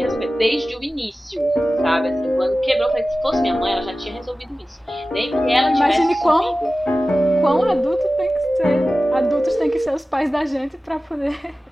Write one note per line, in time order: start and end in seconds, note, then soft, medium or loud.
0.01 0.62 A#3 medium
0.01 0.63 D4 medium
0.01 0.63 D#4 medium
0.01 0.07 F#4 medium
0.01 0.65 A#4 medium
0.08 0.66 G4 medium
1.36 1.81 D5 medium
1.55 1.71 A#3 medium
1.55 1.71 D4 medium
1.55 1.72 D#4 medium
1.55 1.72 A#4 medium
1.77 2.39 C4 medium
1.77 2.39 D#4 medium
1.77 2.39 F4 medium
1.77 1.83 G4 medium
1.77 2.20 D#5 medium
1.83 2.42 G#4 medium
2.24 2.69 C5 medium
2.68 2.88 D5 medium
2.89 3.34 D#5 medium
3.31 3.47 C4 medium
3.31 3.48 D#4 medium
3.31 3.48 F4 medium
3.31 3.48 G#4 medium
3.31 3.75 F5 medium
3.54 4.16 A#3 medium
3.54 4.16 D4 medium
3.54 4.16 F4 medium
3.54 4.16 G#4 medium
4.88 5.09 G#4 soft
4.88 5.09 F5 medium
5.10 5.52 D4 medium
5.10 5.52 A#4 medium
5.31 5.93 C4 medium
5.31 5.93 D#4 medium
5.31 5.93 F4 medium
5.31 5.38 G4 medium
5.31 5.53 D#5 medium
5.38 5.96 G#4 medium
5.55 6.00 G5 medium
5.99 6.19 G#5 medium
6.21 6.66 F5 medium
6.65 7.10 D#5 medium
6.86 7.02 C4 medium
6.86 7.02 D#4 medium
6.86 7.02 F4 medium
6.86 7.02 G#4 medium
7.08 7.70 F#3 medium
7.08 7.70 C4 medium
7.08 7.70 D4 medium
7.08 7.70 F#4 medium
7.08 7.70 A4 medium
7.08 7.44 D5 loud
7.47 7.54 B4 medium
7.54 7.99 C5 medium
7.99 8.40 D5 medium
8.44 8.81 C5 medium
8.64 8.79 F#3 medium
8.64 8.79 C4 medium
8.64 8.80 D4 medium
8.64 8.80 F#4 medium
8.64 8.80 A4 medium
8.81 9.47 A#3 medium
8.81 8.87 D#5 medium
8.86 9.48 D4 medium
8.86 9.48 F4 medium
8.86 9.48 G4 medium
8.86 9.29 D5 medium
9.33 9.47 C5 medium
9.47 9.54 A4 medium
9.54 9.86 A#4 medium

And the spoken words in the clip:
resolver. Desde o início. Sabe, assim, quando quebrou, falei, se fosse minha mãe, ela já tinha resolvido isso. Nem que ela Imagine tivesse quão- subido. Quão adulto tem que ser. Adultos têm que ser os pais da gente pra poder,